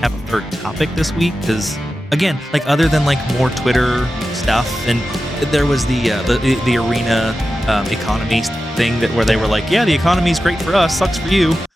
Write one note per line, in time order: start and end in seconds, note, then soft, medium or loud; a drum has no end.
0.05 0.27 G1 medium
0.05 0.23 G2 medium
0.05 kick medium
0.05 closed hi-hat medium
0.27 0.49 G1 medium
0.27 0.50 G2 medium
0.27 closed hi-hat medium
0.51 muted overdriven electric guitar stroke medium
0.51 muted fingered electric bass stroke soft
0.51 snare medium
0.51 closed hi-hat medium
0.75 0.97 F1 medium
0.75 0.97 F2 medium
0.75 closed hi-hat medium
0.97 1.63 G1 medium
0.97 1.66 G2 medium
0.97 kick loud
0.97 closed hi-hat medium
1.21 closed hi-hat medium
1.43 snare loud
1.43 closed hi-hat medium
1.66 1.89 D2 medium
1.66 1.89 D3 medium
1.66 closed hi-hat medium
1.90 2.08 G2 medium
2.14 2.36 G2 medium
2.37 2.82 C3 medium
2.59 2.82 D5 medium
2.81 3.27 F1 medium
2.81 3.28 F3 medium
2.81 3.29 A3 medium
2.81 3.04 F5 loud
2.81 kick loud
2.81 crash loud
2.81 crash medium
2.85 3.29 C4 medium
2.85 3.31 F4 medium
3.04 3.73 G5 medium
3.04 crash medium
3.28 3.51 F1 medium
3.28 3.74 F3 medium
3.28 3.53 A3 medium
3.28 3.51 C4 medium
3.28 3.50 F4 medium
3.28 snare loud
3.28 crash medium
3.51 3.74 F1 medium
3.51 3.75 A3 medium
3.51 3.75 C4 medium
3.51 3.77 F4 medium
3.51 crash medium
3.73 3.96 D#2 medium
3.73 4.19 F3 medium
3.73 4.20 A3 loud
3.73 4.21 C4 medium
3.73 3.97 F5 loud
3.73 kick loud
3.73 crash medium
3.77 4.22 F4 loud
3.94 4.65 D5 loud
3.94 kick medium
3.99 4.20 F1 medium
3.99 crash medium
4.19 4.42 F2 medium
4.19 4.45 F3 medium
4.19 4.44 A3 medium
4.19 4.42 C4 medium
4.19 4.41 F4 medium
4.19 snare loud
4.19 crash medium
4.41 4.64 F1 medium
4.41 4.66 F3 medium
4.41 4.66 A3 medium
4.41 4.67 D4 medium
4.41 4.69 F4 medium
4.41 kick loud
4.41 crash loud
4.65 5.09 F1 loud
4.65 5.11 F3 medium
4.65 5.13 A3 medium
4.65 5.13 D4 loud
4.65 5.10 C5 medium
4.65 crash medium
4.69 5.15 F4 medium
4.90 crash medium
5.10 5.33 F1 loud
5.10 5.56 F3 medium
5.10 5.36 A3 medium
5.10 5.35 D4 medium
5.10 5.31 D5 medium
5.10 crash medium
5.14 5.33 F4 medium
5.14 snare loud
5.32 5.57 F1 medium
5.32 5.59 F4 medium
5.32 6.24 D5 loud
5.36 5.58 A3 medium
5.36 5.58 D4 medium
5.36 crash medium
5.57 5.80 D#2 loud
5.57 6.02 F3 medium
5.57 6.03 A3 loud
5.57 6.04 D4 loud
5.57 6.05 F4 loud
5.57 kick loud
5.57 crash medium
5.81 6.03 F1 medium
5.81 kick medium
5.81 crash medium
6.03 6.26 F2 medium
6.03 6.24 F3 medium
6.03 6.25 A3 medium
6.03 6.26 D4 medium
6.03 6.23 F4 medium
6.03 snare loud
6.03 crash medium
6.24 6.48 F1 medium
6.24 6.46 F3 medium
6.24 6.48 A3 medium
6.24 6.50 C4 medium
6.24 6.50 F4 medium
6.24 6.72 C5 medium
6.24 kick loud
6.24 crash medium
6.47 6.94 F1 loud
6.47 6.92 F3 loud
6.47 6.93 A3 medium
6.47 6.95 C4 loud
6.47 6.96 F4 loud
6.47 crash medium
6.71 7.36 F5 loud
6.71 crash medium
6.93 7.17 F1 medium
6.93 7.38 F3 medium
6.93 7.19 A3 medium
6.93 7.18 C4 medium
6.93 7.15 F4 medium
6.93 snare loud
6.93 crash medium
7.16 7.40 F1 medium
7.16 7.39 A3 medium
7.16 7.42 C4 medium
7.16 7.41 F4 medium
7.16 crash medium
7.39 7.62 D#2 loud
7.39 7.83 F3 medium
7.39 7.84 A3 loud
7.39 7.86 C4 loud
7.39 7.86 F4 loud
7.39 8.04 G5 medium
7.39 kick loud
7.39 crash medium
7.62 7.85 F1 medium
7.62 kick medium
7.62 crash medium
7.84 8.08 F2 medium
7.84 8.06 F3 medium
7.84 8.07 A3 medium
7.84 8.10 C4 medium
7.84 8.08 F4 medium
7.84 snare loud
7.84 crash medium
8.09 8.31 D#2 medium
8.09 8.28 D#3 medium
8.09 8.30 A#3 medium
8.09 8.30 D#4 medium
8.09 8.32 G4 loud
8.09 kick loud
8.09 crash medium
8.29 8.75 D#2 loud
8.29 8.76 D#3 medium
8.29 8.76 A#3 medium
8.29 8.78 D#4 loud
8.29 8.78 G4 loud
8.29 8.79 F5 loud
8.29 crash medium
8.53 crash medium
8.76 8.99 D#2 medium
8.76 9.19 D#3 medium
8.76 8.99 A#3 medium
8.76 8.98 D#4 medium
8.76 8.96 G4 medium
8.76 9.89 D#5 medium
8.76 snare loud
8.76 crash medium
8.97 9.22 D#2 medium
8.97 9.20 A#3 medium
8.97 9.21 D#4 medium
8.97 9.22 G4 medium
8.97 crash medium
9.21 9.45 C2 medium
9.21 9.66 D#3 medium
9.21 9.67 A#3 medium
9.21 9.68 D#4 loud
9.21 9.69 G4 loud
9.21 kick loud
9.21 crash medium
9.45 9.67 D#2 medium
9.45 kick medium
9.45 crash medium
9.67 10.10 D#3 medium
9.67 9.89 D#3 medium
9.67 9.92 A#3 medium
9.67 9.91 D#4 medium
9.67 9.88 G4 medium
9.67 snare medium
9.90 10.13 D#2 medium
9.90 10.11 A#3 medium
9.90 10.13 D#4 medium
9.90 10.12 G4 medium
9.90 10.14 D5 medium
9.90 mid tom loud
10.03 floor tom medium
10.10 10.58 F1 loud
10.10 10.57 F3 medium
10.10 10.58 A3 loud
10.10 10.58 C4 medium
10.10 10.60 F4 loud
10.10 kick loud
10.10 crash medium
10.15 10.36 F5 loud
10.36 11.04 G5 loud
10.36 crash medium
10.57 10.82 F1 medium
10.57 11.02 F3 medium
10.57 10.83 A3 medium
10.57 10.81 C4 medium
10.57 10.80 F4 medium
10.57 snare loud
10.57 crash medium
10.81 11.05 F1 medium
10.81 11.04 A3 medium
10.81 11.04 C4 medium
10.81 11.05 F4 medium
10.81 crash medium
11.03 11.27 D#2 medium
11.03 11.49 F3 loud
11.03 11.50 A3 medium
11.03 11.50 C4 loud
11.03 11.52 F4 loud
11.03 11.29 F5 loud
11.03 kick loud
11.03 crash medium
11.28 11.50 F1 medium
11.28 11.66 D5 medium
11.28 kick medium
11.28 crash medium
11.49 11.66 F2 medium
11.49 11.66 F3 medium
11.49 11.66 A3 medium
11.49 11.66 C4 medium
11.49 11.66 F4 medium
11.49 snare loud
11.49 crash medium